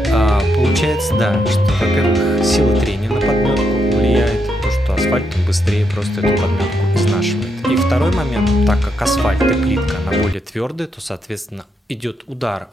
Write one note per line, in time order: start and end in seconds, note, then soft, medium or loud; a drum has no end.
0.05 0.40 C2 medium
0.05 0.29 E4 medium
0.05 hi-hat pedal medium
0.05 ride medium
0.28 0.42 G4 medium
0.28 ride soft
0.40 0.75 F2 medium
0.40 0.64 G#4 loud
0.40 ride medium
0.63 0.75 D#3 medium
0.63 0.75 G#3 medium
0.63 0.76 C4 medium
0.63 0.77 G4 medium
0.63 snare soft
0.76 1.10 D#2 medium
0.76 0.99 A#4 medium
0.76 hi-hat pedal medium
0.76 ride medium
0.99 1.11 B4 medium
1.10 1.45 G#2 medium
1.10 1.71 C5 medium
1.10 high tom soft
1.22 floor tom medium
1.34 mid tom medium
1.45 1.80 G2 loud
1.45 snare medium
1.45 hi-hat pedal medium
1.68 kick medium
1.68 crash medium
1.81 2.15 F2 medium
1.81 2.79 G#3 medium
1.81 2.79 C4 medium
1.81 2.79 D#4 medium
1.81 2.79 F4 medium
1.81 2.80 G4 medium
2.04 2.37 F4 medium
2.15 2.50 D#2 medium
2.15 hi-hat pedal medium
2.15 ride medium
2.38 2.52 G4 medium
2.38 ride soft
2.50 2.85 C2 medium
2.50 2.85 G#4 medium
2.50 ride medium
2.74 snare soft
2.85 3.20 G1 medium
2.85 hi-hat pedal medium
2.85 ride medium
3.11 3.43 G#4 medium
3.20 3.55 G#1 medium
3.20 4.20 G#3 medium
3.20 4.20 C4 medium
3.20 4.20 D#4 medium
3.20 4.20 F4 medium
3.20 4.20 G4 medium
3.20 ride medium
3.45 3.57 A#4 medium
3.55 3.90 A#1 medium
3.55 3.90 C5 medium
3.55 hi-hat pedal medium
3.55 ride medium
3.91 4.25 C2 medium
3.91 ride medium
4.15 4.47 G#4 medium
4.15 snare soft
4.26 4.60 G#1 medium
4.26 hi-hat pedal medium
4.26 ride medium
4.49 4.61 A#4 medium
4.60 4.95 C2 medium
4.60 4.95 C5 medium
4.60 ride medium
4.97 5.31 D#2 medium
4.97 5.18 G#3 medium
4.97 5.17 C4 medium
4.97 5.17 D#4 medium
4.97 5.18 F4 medium
4.97 5.18 G4 medium
4.97 hi-hat pedal medium
4.97 ride medium
5.32 5.66 F2 medium
5.32 ride medium
5.66 5.88 G2 medium
5.66 hi-hat pedal medium
5.66 ride medium
5.89 5.96 G2 soft
5.89 ride soft
6.01 6.36 G#2 medium
6.01 ride medium
6.23 6.35 G#3 medium
6.23 6.35 C4 medium
6.23 6.35 D#4 medium
6.23 6.35 F4 medium
6.23 6.36 G4 medium
6.23 6.38 G#4 medium
6.23 kick soft
6.27 6.38 G#3 medium
6.36 6.58 F2 medium
6.36 6.61 A#3 medium
6.36 6.60 A#4 medium
6.36 hi-hat pedal soft
6.36 ride medium
6.59 6.65 F2 soft
6.59 6.93 G3 medium
6.59 6.93 G4 medium
6.59 snare soft
6.59 ride soft
6.71 7.06 G2 medium
6.71 ride soft
6.96 7.28 F3 medium
6.96 7.28 F4 medium
6.96 snare soft
7.06 7.41 G#2 medium
7.06 hi-hat pedal medium
7.06 ride medium
7.31 ride soft
7.41 7.63 A#2 medium
7.41 ride medium
7.65 7.71 A#2 soft
7.65 7.77 C4 medium
7.65 7.77 C5 medium
7.65 ride soft
7.76 8.11 F2 medium
7.76 8.00 C#4 medium
7.76 8.00 C#5 medium
7.76 hi-hat pedal medium
7.76 ride medium
8.01 8.34 A#3 medium
8.01 8.34 A#4 medium
8.10 8.46 A#1 medium
8.10 ride medium
8.36 8.68 G#3 medium
8.36 8.68 G#4 medium
8.46 8.81 C2 medium
8.46 hi-hat pedal medium
8.46 ride medium
8.70 ride soft
8.81 9.16 A#1 medium
8.81 ride medium
9.05 9.18 C#4 medium
9.05 9.17 C#5 medium
9.17 9.38 C2 medium
9.17 9.41 D#4 medium
9.17 9.41 D#5 medium
9.17 hi-hat pedal medium
9.17 ride medium
9.39 9.46 C2 soft
9.39 9.52 A#3 medium
9.39 9.52 C4 medium
9.39 9.74 C4 medium
9.39 9.52 C#4 medium
9.39 9.52 F4 medium
9.39 9.52 G#4 medium
9.39 9.74 C5 medium
9.39 ride soft
9.52 9.87 C#2 medium
9.52 ride medium
9.77 10.09 A#3 medium
9.77 10.09 A#4 medium
9.87 10.22 D#2 medium
9.87 hi-hat pedal medium
9.87 ride medium
10.11 10.22 G#3 medium
10.11 10.22 C4 medium
10.11 10.22 D#4 medium
10.11 10.23 F4 medium
10.11 10.22 G4 medium
10.11 snare soft
10.23 10.33 F2 medium
10.23 ride medium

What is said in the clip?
А, получается, да, что, во-первых, сила трения на подметку влияет, то, что асфальт, он быстрее просто эту подметку изнашивает. И второй момент, так как асфальт и плитка, она более твердая, то, соответственно, идет удар,